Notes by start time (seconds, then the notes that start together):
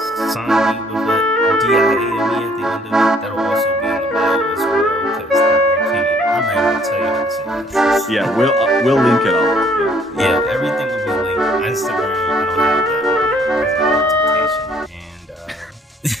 Already playing: A4
0.17 A3 C#4 E4
0.47 A3 C#4 E4
0.93 A3 C#4 E4
1.08 A4
1.37 A3 C#4 E4 A#4
1.51 A4
1.67 A3 C#4 E4 G4
1.97 F4
2.11 E4
2.16 A3 C#4 E4
2.29 F4
2.60 A3 C#4 E4
2.90 A3 C#4 E4
3.36 A3 C#4 E4
3.50 C#5
3.80 A3 C#4 E4 D5
3.96 C#5
4.11 A3 C#4 E4 A#4
4.41 A4
4.56 A3 C#4 E4 G4
4.72 A4
5.02 A3 C#4 G4
5.30 A3 D4 F4 C#5
5.76 A3 D4 F4 D5
5.85 C#5 D5
6.20 F5
6.24 A3 D4 F4
6.38 E5
6.52 A3 D4 F4 D5
6.78 D5
6.84 C#5
6.99 A3 D4 F4
7.45 A3 D4 E4
7.74 A#3 D4 G4
8.19 A#3 D4 F4
8.39 C#5
8.64 A#3 D4 G4 D5
8.84 C#5
8.94 A3 C#4 E4 A4
9.26 A#4
9.39 A3 C#4 E4
9.55 A4
9.85 A3 C#4 E4
10.16 A3 D4 F#4 A#4
10.47 C5
10.61 A3 D4 F#4
11.06 A3 D4 F#4 A#4
11.36 A3 D4 F#4 A4
11.51 G4
11.82 A3 D4 F#4
11.98 A4
12.28 A3 D4 F#4
12.56 A3 D4 F#4 A4
12.87 A#4
13.01 A3 D4 F#4 A#4
13.17 A4
13.32 C5
13.47 A3 D4 F#4
13.63 D5
13.77 A3 D4 F#4 D5
13.88 D#5
14.23 A3 D4 A4
14.68 A3 D4 F#4